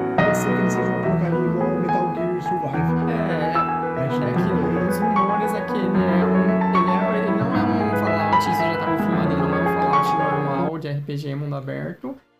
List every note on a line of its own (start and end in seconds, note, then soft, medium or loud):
0.00 0.16 A1 medium
0.00 0.20 B3 soft
0.00 0.21 C#4 medium
0.00 0.18 F#4 medium
0.00 0.21 C#5 medium
0.00 0.20 F#5 medium
0.18 1.01 B1 medium
0.18 0.63 D#5 loud
0.46 0.69 B3 soft
0.46 0.92 B4 medium
0.60 0.75 A3 soft
0.75 0.98 B3 soft
0.75 1.03 F#4 medium
1.03 2.71 E2 medium
1.03 1.49 E5 medium
1.32 1.55 B3 soft
1.32 1.78 B4 soft
1.46 1.61 A3 soft
1.60 1.83 B3 medium
1.60 2.06 G#4 medium
1.89 2.35 G#5 medium
2.17 2.63 E5 medium
2.46 2.74 G#5 medium
2.73 4.31 E2 medium
2.88 3.10 B3 medium
3.02 3.24 G#4 soft
3.15 3.37 E5 medium
3.29 3.50 B4 medium
3.42 3.64 G#5 medium
3.55 3.77 E6 medium
3.69 3.90 G#5 medium
3.83 4.04 B4 medium
3.96 4.17 E5 medium
4.09 4.31 B3 medium
4.22 4.36 B2 soft
4.36 5.91 F2 medium
4.50 4.71 B3 medium
4.63 4.84 G#4 medium
4.76 4.97 C#5 medium
4.88 5.10 B4 medium
5.02 5.23 G#5 medium
5.16 5.37 C#6 medium
5.29 5.50 G#5 medium
5.42 5.63 B4 medium
5.56 5.76 C#5 medium
5.69 5.89 B3 medium
5.82 5.95 F3 medium
5.95 7.51 F#2 medium
6.08 6.29 E4 medium
6.22 6.43 A4 medium
6.34 6.56 C#5 medium
6.49 6.70 E5 medium
6.61 6.83 A5 medium
6.75 6.96 C#6 loud
6.88 7.09 A5 medium
7.01 7.23 E5 medium
7.14 7.36 C#5 medium
7.27 7.49 E4 medium
7.40 7.54 C#3 medium
7.54 9.08 G#2 medium
7.67 7.88 E4 medium
7.80 8.02 G#4 medium
7.93 8.14 B4 medium
8.07 8.28 E5 medium
8.20 8.41 G#5 medium
8.33 8.54 B5 loud
8.46 8.67 G#5 medium
8.60 8.81 E5 medium
8.73 8.94 B4 medium
8.86 9.07 E4 medium
8.99 9.12 G#3 medium
9.12 10.67 F2 medium
9.26 9.47 C#4 medium
9.40 9.60 G#4 medium
9.53 9.74 C#5 medium
9.66 9.87 G#4 medium
9.79 10.00 G#5 medium
9.93 10.14 C#6 loud
10.06 10.27 G#5 medium
10.20 10.40 C#5 medium
10.32 10.53 G#4 medium
10.45 10.66 C#4 medium
10.59 10.69 F3 medium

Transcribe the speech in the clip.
pode ser que ele seja uma porcaria igual Metal Gear Survive. É, A gente não é tem aquilo. ideia. Os rumores é que ele é um. Ele, é, ele não é um Fallout, isso já tá confirmado, ele não é um Fallout normal de RPG mundo aberto.